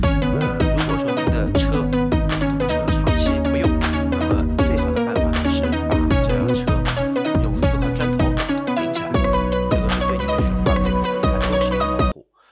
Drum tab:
HH |x-x-x-x-x---x-x-|x-o-x-x-x-xxx-x-|x-x-x-x-x---x-x-|x-x-x-x-x-x-x-x-|
CP |--------x-------|--------x-------|--------x-------|--------x-------|
SD |----------------|----------------|----------------|----------------|
BD |o-----o------o--|o-----o-------o-|o-----o------o--|o-----o-------o-|

HH |x-x-x-x-x---x-x-|x-o-x-x-x-xxx-x-|x-x-x-x-x---x-x-|x-x-x-x-x-x-x-x-|
CP |--------x-------|--------x-------|--------x-------|--------x-------|
SD |----------------|----------------|-r--------r-----|-r--------r-----|
BD |o-----o------o--|o-----o---------|o-----o------o--|o-----o-------o-|